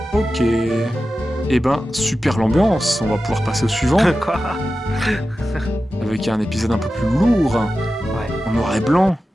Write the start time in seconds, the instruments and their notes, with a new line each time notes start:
Already playing: accordion B4 G5
0.12 upright bass D2, steel-string acoustic guitar D3 A3 C4 F#4 A4, accordion A4 E5
0.27 steel-string acoustic guitar C4 F#4 A4
0.39 steel-string acoustic guitar D3 A3 C4 F#4 A4
0.65 upright bass A1, steel-string acoustic guitar D3 A3 C4 F#4 A4, accordion F#4
0.69 accordion D5
0.92 steel-string acoustic guitar D3 A3 C4 F#4 A4, accordion F#4 C5
1.17 upright bass D2, steel-string acoustic guitar D3 A3 C4 F#4 A4
1.32 steel-string acoustic guitar C4 F#4 A4
1.43 steel-string acoustic guitar D3 A3 C4 F#4 A4
1.70 upright bass B1, steel-string acoustic guitar D3 A3 C4 F#4 A4
1.96 upright bass A1, steel-string acoustic guitar D3 A3 C4 F#4 A4
2.23 upright bass G1, steel-string acoustic guitar D3 F3 B3 D4 G4
2.37 steel-string acoustic guitar B3 D4 G4
2.48 upright bass C2, steel-string acoustic guitar D3 F3 B3 D4 G4, accordion C4 D4 A#4
2.52 accordion B4
2.59 accordion F4 D5
2.67 accordion E4 C5
2.75 upright bass B1, steel-string acoustic guitar D3 F3 B3 D4 G4, accordion F4
2.79 accordion D5
3.01 upright bass A1, steel-string acoustic guitar D3 F3 B3 D4 G4, accordion B4
3.05 accordion F5
3.27 upright bass G#1, steel-string acoustic guitar D3 G#3 B3 F4 G#4, accordion B4 G5
3.42 steel-string acoustic guitar B3 F4 G#4
3.54 steel-string acoustic guitar D3 G#3 B3 F4 G#4
3.69 accordion B4 F5
3.81 upright bass D2, steel-string acoustic guitar D3 G#3 B3 F4 G#4
4.07 steel-string acoustic guitar D3 G#3 B3 F4 G#4, accordion G#4 D5
4.33 upright bass D2, steel-string acoustic guitar D3 A3 C4 F#4 A4, accordion A4 F#5
4.47 steel-string acoustic guitar C4 F#4 A4
4.58 upright bass F#1, steel-string acoustic guitar D3 A3 C4 F#4 A4
4.85 upright bass G1, steel-string acoustic guitar D3 A3 C4 F#4 A4
5.12 upright bass A1, steel-string acoustic guitar D3 A3 C4 F#4 A4
5.37 upright bass B1, steel-string acoustic guitar B2 G3 A3 D#4 G4
5.53 steel-string acoustic guitar A3 D#4 G4
5.64 steel-string acoustic guitar B2 G3 A3 D#4 G4
5.90 upright bass G1, steel-string acoustic guitar B2 G3 A3 D#4 G4
6.17 steel-string acoustic guitar B2 G3 A3 D#4 G4
6.43 upright bass E2, steel-string acoustic guitar E3 G3 D4 E4 B4
6.59 steel-string acoustic guitar D4 E4 B4
6.69 steel-string acoustic guitar E3 G3 D4 E4 B4, accordion D4 B4
6.78 accordion F#4 D5
6.86 accordion E4 C5
6.95 upright bass B1, steel-string acoustic guitar E3 G3 D4 E4 B4
7.22 steel-string acoustic guitar E3 G3 D4 E4 B4, accordion G4 D5
7.47 upright bass A1, steel-string acoustic guitar C#3 E3 A3 C#4 G4, accordion A4
7.51 accordion F#5
7.61 steel-string acoustic guitar A3 C#4 G4
7.75 steel-string acoustic guitar C#3 E3 A3 C#4 G4, accordion G4 E5
8.00 upright bass E1, steel-string acoustic guitar C#3 E3 A3 C#4 G4, accordion E4 C#5
8.27 steel-string acoustic guitar C#3 E3 A3 C#4 G4, accordion G4 E5
8.52 upright bass D2, steel-string acoustic guitar D3 A3 C4 F#4 A4, accordion F#4 D5
8.68 steel-string acoustic guitar C4 F#4 A4
8.80 steel-string acoustic guitar D3 A3 C4 F#4 A4, accordion F#4 C5
9.05 upright bass B1, steel-string acoustic guitar B2, accordion D#4